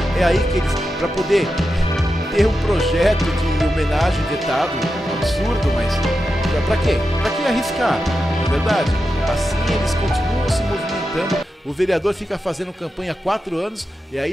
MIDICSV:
0, 0, Header, 1, 6, 480
1, 0, Start_track
1, 0, Key_signature, 1, "minor"
1, 0, Tempo, 810811
1, 1414, Time_signature, 4, 2, 24, 8
1, 6765, End_track
2, 0, Start_track
2, 0, Title_t, "Felt piano"
2, 0, Program_c, 0, 0
2, 0, Note_on_c, 0, 72, 98
2, 221, Note_on_c, 0, 71, 92
2, 229, Note_off_c, 0, 72, 0
2, 914, Note_off_c, 0, 71, 0
2, 1656, Note_on_c, 0, 71, 107
2, 2111, Note_off_c, 0, 71, 0
2, 2134, Note_on_c, 0, 76, 116
2, 3094, Note_on_c, 0, 74, 118
2, 3123, Note_off_c, 0, 76, 0
2, 3550, Note_off_c, 0, 74, 0
2, 3580, Note_on_c, 0, 72, 94
2, 4060, Note_on_c, 0, 74, 85
2, 4071, Note_off_c, 0, 72, 0
2, 4753, Note_off_c, 0, 74, 0
2, 5462, Note_on_c, 0, 76, 73
2, 5495, Note_off_c, 0, 76, 0
2, 5496, Note_on_c, 0, 74, 98
2, 5982, Note_on_c, 0, 78, 99
2, 5989, Note_off_c, 0, 74, 0
2, 6221, Note_on_c, 0, 76, 103
2, 6225, Note_off_c, 0, 78, 0
2, 6673, Note_off_c, 0, 76, 0
2, 6706, Note_on_c, 0, 74, 97
2, 6765, Note_off_c, 0, 74, 0
2, 6765, End_track
3, 0, Start_track
3, 0, Title_t, "Tonewheel organ"
3, 0, Program_c, 1, 16
3, 0, Note_on_c, 1, 47, 67
3, 0, Note_on_c, 1, 50, 71
3, 0, Note_on_c, 1, 67, 81
3, 177, Note_off_c, 1, 50, 0
3, 192, Note_off_c, 1, 47, 0
3, 199, Note_on_c, 1, 50, 81
3, 203, Note_off_c, 1, 67, 0
3, 211, Note_on_c, 1, 59, 79
3, 223, Note_on_c, 1, 67, 90
3, 666, Note_off_c, 1, 50, 0
3, 672, Note_off_c, 1, 59, 0
3, 678, Note_off_c, 1, 67, 0
3, 681, Note_on_c, 1, 50, 70
3, 693, Note_on_c, 1, 59, 68
3, 706, Note_on_c, 1, 64, 81
3, 1033, Note_off_c, 1, 50, 0
3, 1038, Note_off_c, 1, 59, 0
3, 1045, Note_off_c, 1, 64, 0
3, 1059, Note_on_c, 1, 50, 89
3, 1070, Note_on_c, 1, 59, 80
3, 1083, Note_on_c, 1, 67, 102
3, 1383, Note_off_c, 1, 50, 0
3, 1383, Note_on_c, 1, 52, 76
3, 1388, Note_off_c, 1, 59, 0
3, 1395, Note_off_c, 1, 67, 0
3, 1409, Note_on_c, 1, 62, 72
3, 1434, Note_on_c, 1, 67, 86
3, 2094, Note_off_c, 1, 52, 0
3, 2107, Note_off_c, 1, 62, 0
3, 2117, Note_on_c, 1, 52, 78
3, 2119, Note_off_c, 1, 67, 0
3, 2130, Note_on_c, 1, 62, 81
3, 2143, Note_on_c, 1, 67, 86
3, 2585, Note_off_c, 1, 52, 0
3, 2591, Note_off_c, 1, 62, 0
3, 2598, Note_off_c, 1, 67, 0
3, 2602, Note_on_c, 1, 52, 74
3, 2618, Note_on_c, 1, 62, 63
3, 2627, Note_on_c, 1, 66, 85
3, 2953, Note_off_c, 1, 52, 0
3, 2961, Note_off_c, 1, 62, 0
3, 2966, Note_off_c, 1, 66, 0
3, 2985, Note_on_c, 1, 52, 95
3, 2995, Note_on_c, 1, 62, 78
3, 3009, Note_on_c, 1, 67, 106
3, 3305, Note_off_c, 1, 52, 0
3, 3311, Note_off_c, 1, 62, 0
3, 3313, Note_on_c, 1, 52, 76
3, 3318, Note_off_c, 1, 67, 0
3, 3339, Note_on_c, 1, 62, 71
3, 3364, Note_on_c, 1, 67, 87
3, 4019, Note_off_c, 1, 52, 0
3, 4032, Note_off_c, 1, 62, 0
3, 4038, Note_on_c, 1, 52, 84
3, 4044, Note_off_c, 1, 67, 0
3, 4052, Note_on_c, 1, 62, 75
3, 4064, Note_on_c, 1, 67, 96
3, 4505, Note_off_c, 1, 52, 0
3, 4513, Note_off_c, 1, 62, 0
3, 4518, Note_off_c, 1, 67, 0
3, 4522, Note_on_c, 1, 52, 74
3, 4536, Note_on_c, 1, 62, 70
3, 4548, Note_on_c, 1, 66, 82
3, 4873, Note_off_c, 1, 52, 0
3, 4880, Note_off_c, 1, 62, 0
3, 4886, Note_off_c, 1, 66, 0
3, 4901, Note_on_c, 1, 52, 92
3, 4914, Note_on_c, 1, 62, 85
3, 4923, Note_on_c, 1, 67, 104
3, 5224, Note_off_c, 1, 52, 0
3, 5227, Note_on_c, 1, 50, 74
3, 5230, Note_off_c, 1, 62, 0
3, 5235, Note_off_c, 1, 67, 0
3, 5252, Note_on_c, 1, 59, 71
3, 5275, Note_on_c, 1, 67, 86
3, 5936, Note_off_c, 1, 50, 0
3, 5949, Note_off_c, 1, 59, 0
3, 5960, Note_off_c, 1, 67, 0
3, 5961, Note_on_c, 1, 50, 85
3, 5973, Note_on_c, 1, 59, 77
3, 5982, Note_on_c, 1, 67, 92
3, 6427, Note_off_c, 1, 50, 0
3, 6433, Note_off_c, 1, 59, 0
3, 6437, Note_off_c, 1, 67, 0
3, 6437, Note_on_c, 1, 50, 72
3, 6450, Note_on_c, 1, 59, 66
3, 6463, Note_on_c, 1, 64, 77
3, 6765, Note_off_c, 1, 50, 0
3, 6765, Note_off_c, 1, 59, 0
3, 6765, Note_off_c, 1, 64, 0
3, 6765, End_track
4, 0, Start_track
4, 0, Title_t, "Violin section"
4, 0, Program_c, 2, 48
4, 0, Note_on_c, 2, 55, 80
4, 0, Note_on_c, 2, 64, 80
4, 1399, Note_off_c, 2, 55, 0
4, 1399, Note_off_c, 2, 64, 0
4, 1406, Note_on_c, 2, 55, 84
4, 1406, Note_on_c, 2, 64, 90
4, 6765, Note_off_c, 2, 55, 0
4, 6765, Note_off_c, 2, 64, 0
4, 6765, End_track
5, 0, Start_track
5, 0, Title_t, "Fingered electric bass"
5, 0, Program_c, 3, 33
5, 0, Note_on_c, 3, 28, 97
5, 434, Note_off_c, 3, 28, 0
5, 935, Note_on_c, 3, 40, 82
5, 1150, Note_off_c, 3, 40, 0
5, 1175, Note_on_c, 3, 40, 89
5, 1296, Note_off_c, 3, 40, 0
5, 1415, Note_on_c, 3, 28, 96
5, 1766, Note_off_c, 3, 28, 0
5, 1792, Note_on_c, 3, 28, 90
5, 2354, Note_off_c, 3, 28, 0
5, 2375, Note_on_c, 3, 31, 95
5, 2496, Note_off_c, 3, 31, 0
5, 3092, Note_on_c, 3, 31, 78
5, 3308, Note_off_c, 3, 31, 0
5, 3332, Note_on_c, 3, 28, 102
5, 3685, Note_off_c, 3, 28, 0
5, 3714, Note_on_c, 3, 28, 97
5, 4275, Note_off_c, 3, 28, 0
5, 4774, Note_on_c, 3, 40, 80
5, 4989, Note_off_c, 3, 40, 0
5, 5013, Note_on_c, 3, 40, 92
5, 5135, Note_off_c, 3, 40, 0
5, 5251, Note_on_c, 3, 28, 106
5, 5604, Note_off_c, 3, 28, 0
5, 5631, Note_on_c, 3, 28, 94
5, 6194, Note_off_c, 3, 28, 0
5, 6212, Note_on_c, 3, 31, 95
5, 6334, Note_off_c, 3, 31, 0
5, 6765, End_track
6, 0, Start_track
6, 0, Title_t, "Drums"
6, 118, Note_on_c, 9, 38, 39
6, 177, Note_off_c, 9, 38, 0
6, 212, Note_on_c, 9, 51, 69
6, 213, Note_on_c, 9, 36, 100
6, 271, Note_off_c, 9, 51, 0
6, 272, Note_off_c, 9, 36, 0
6, 453, Note_on_c, 9, 51, 84
6, 512, Note_off_c, 9, 51, 0
6, 591, Note_on_c, 9, 51, 40
6, 650, Note_off_c, 9, 51, 0
6, 695, Note_on_c, 9, 51, 70
6, 754, Note_off_c, 9, 51, 0
6, 842, Note_on_c, 9, 38, 40
6, 901, Note_off_c, 9, 38, 0
6, 934, Note_on_c, 9, 51, 84
6, 942, Note_on_c, 9, 38, 107
6, 993, Note_off_c, 9, 51, 0
6, 1001, Note_off_c, 9, 38, 0
6, 1175, Note_on_c, 9, 36, 92
6, 1175, Note_on_c, 9, 51, 74
6, 1234, Note_off_c, 9, 36, 0
6, 1234, Note_off_c, 9, 51, 0
6, 1414, Note_on_c, 9, 36, 101
6, 1414, Note_on_c, 9, 51, 87
6, 1473, Note_off_c, 9, 51, 0
6, 1474, Note_off_c, 9, 36, 0
6, 1657, Note_on_c, 9, 51, 67
6, 1716, Note_off_c, 9, 51, 0
6, 1792, Note_on_c, 9, 51, 46
6, 1851, Note_off_c, 9, 51, 0
6, 1893, Note_on_c, 9, 51, 91
6, 1901, Note_on_c, 9, 38, 113
6, 1952, Note_off_c, 9, 51, 0
6, 1960, Note_off_c, 9, 38, 0
6, 2132, Note_on_c, 9, 51, 73
6, 2134, Note_on_c, 9, 36, 103
6, 2191, Note_off_c, 9, 51, 0
6, 2193, Note_off_c, 9, 36, 0
6, 2373, Note_on_c, 9, 51, 87
6, 2374, Note_on_c, 9, 36, 105
6, 2432, Note_off_c, 9, 51, 0
6, 2433, Note_off_c, 9, 36, 0
6, 2614, Note_on_c, 9, 51, 67
6, 2673, Note_off_c, 9, 51, 0
6, 2852, Note_on_c, 9, 51, 82
6, 2861, Note_on_c, 9, 38, 102
6, 2912, Note_off_c, 9, 51, 0
6, 2920, Note_off_c, 9, 38, 0
6, 2999, Note_on_c, 9, 38, 42
6, 3058, Note_off_c, 9, 38, 0
6, 3091, Note_on_c, 9, 51, 73
6, 3092, Note_on_c, 9, 36, 94
6, 3150, Note_off_c, 9, 51, 0
6, 3151, Note_off_c, 9, 36, 0
6, 3229, Note_on_c, 9, 51, 42
6, 3288, Note_off_c, 9, 51, 0
6, 3331, Note_on_c, 9, 51, 80
6, 3332, Note_on_c, 9, 36, 108
6, 3390, Note_off_c, 9, 51, 0
6, 3391, Note_off_c, 9, 36, 0
6, 3571, Note_on_c, 9, 51, 82
6, 3579, Note_on_c, 9, 38, 108
6, 3630, Note_off_c, 9, 51, 0
6, 3638, Note_off_c, 9, 38, 0
6, 3717, Note_on_c, 9, 38, 52
6, 3776, Note_off_c, 9, 38, 0
6, 3809, Note_on_c, 9, 51, 91
6, 3818, Note_on_c, 9, 38, 111
6, 3869, Note_off_c, 9, 51, 0
6, 3877, Note_off_c, 9, 38, 0
6, 3957, Note_on_c, 9, 38, 41
6, 4016, Note_off_c, 9, 38, 0
6, 4051, Note_on_c, 9, 51, 70
6, 4052, Note_on_c, 9, 36, 98
6, 4110, Note_off_c, 9, 51, 0
6, 4111, Note_off_c, 9, 36, 0
6, 4293, Note_on_c, 9, 51, 89
6, 4352, Note_off_c, 9, 51, 0
6, 4428, Note_on_c, 9, 51, 41
6, 4487, Note_off_c, 9, 51, 0
6, 4530, Note_on_c, 9, 51, 69
6, 4589, Note_off_c, 9, 51, 0
6, 4677, Note_on_c, 9, 38, 41
6, 4737, Note_off_c, 9, 38, 0
6, 4771, Note_on_c, 9, 51, 77
6, 4779, Note_on_c, 9, 38, 97
6, 4830, Note_off_c, 9, 51, 0
6, 4838, Note_off_c, 9, 38, 0
6, 4916, Note_on_c, 9, 38, 38
6, 4976, Note_off_c, 9, 38, 0
6, 5009, Note_on_c, 9, 51, 63
6, 5012, Note_on_c, 9, 36, 93
6, 5068, Note_off_c, 9, 51, 0
6, 5071, Note_off_c, 9, 36, 0
6, 5146, Note_on_c, 9, 51, 76
6, 5154, Note_on_c, 9, 38, 107
6, 5205, Note_off_c, 9, 51, 0
6, 5213, Note_off_c, 9, 38, 0
6, 5248, Note_on_c, 9, 51, 88
6, 5251, Note_on_c, 9, 36, 112
6, 5307, Note_off_c, 9, 51, 0
6, 5310, Note_off_c, 9, 36, 0
6, 5488, Note_on_c, 9, 51, 73
6, 5547, Note_off_c, 9, 51, 0
6, 5627, Note_on_c, 9, 51, 48
6, 5686, Note_off_c, 9, 51, 0
6, 5727, Note_on_c, 9, 51, 95
6, 5735, Note_on_c, 9, 38, 124
6, 5786, Note_off_c, 9, 51, 0
6, 5795, Note_off_c, 9, 38, 0
6, 5967, Note_on_c, 9, 51, 73
6, 5970, Note_on_c, 9, 36, 97
6, 6026, Note_off_c, 9, 51, 0
6, 6030, Note_off_c, 9, 36, 0
6, 6206, Note_on_c, 9, 51, 83
6, 6210, Note_on_c, 9, 36, 116
6, 6266, Note_off_c, 9, 51, 0
6, 6269, Note_off_c, 9, 36, 0
6, 6447, Note_on_c, 9, 51, 73
6, 6506, Note_off_c, 9, 51, 0
6, 6689, Note_on_c, 9, 51, 78
6, 6697, Note_on_c, 9, 38, 107
6, 6748, Note_off_c, 9, 51, 0
6, 6756, Note_off_c, 9, 38, 0
6, 6765, End_track
0, 0, End_of_file